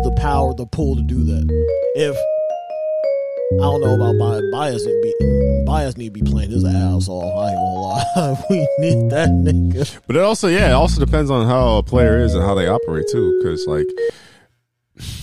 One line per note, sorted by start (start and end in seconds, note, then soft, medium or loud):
0.00 0.26 A#1 medium
0.00 0.45 A#4 medium
0.00 0.44 F#5 medium
0.34 0.46 D#2 medium
0.82 1.10 D2 medium
1.16 1.61 D#2 medium
1.49 1.67 A#4 medium
1.68 1.83 C#5 medium
1.83 2.01 B4 medium
2.02 2.17 C#5 medium
2.16 2.51 D#5 medium
2.50 2.70 F5 medium
2.70 3.05 D#5 medium
3.04 3.38 C#5 loud
3.37 3.69 B4 medium
3.51 3.68 F#2 medium
3.71 3.86 A#4 medium
3.84 4.30 G#2 loud
3.84 4.05 F#4 medium
4.05 4.40 G#4 medium
4.39 4.54 G4 medium
4.73 4.87 G#4 medium
4.86 5.21 A#4 medium
5.20 5.77 C#2 loud
5.20 5.39 B4 medium
5.41 5.56 C#5 medium
6.21 6.38 C#2 loud
6.55 7.00 F#2 loud
7.23 7.41 D#5 medium
7.42 7.57 F5 medium
7.57 7.77 F#5 loud
7.76 7.90 G#5 medium
7.90 8.45 F5 loud
8.44 8.58 D#5 medium
8.58 9.13 C#5 medium
8.90 9.07 A#2 medium
9.12 9.27 F5 medium
9.25 9.70 F2 loud
10.59 11.16 A#1 loud
11.61 11.77 A#1 medium
11.94 12.39 D#2 medium
11.94 12.29 D#5 medium
12.29 12.63 B4 medium
12.63 12.97 A#4 medium
12.97 13.16 G#4 medium
13.16 13.79 F#4 medium
13.98 14.10 A#4 medium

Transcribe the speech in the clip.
the power, the pull to do that. If I don't know about Baez, Baez need be Baez need to be playing his ass off. I ain't gonna lie, we need that nigga. But it also, yeah, it also depends on how a player is and how they operate too. Because like,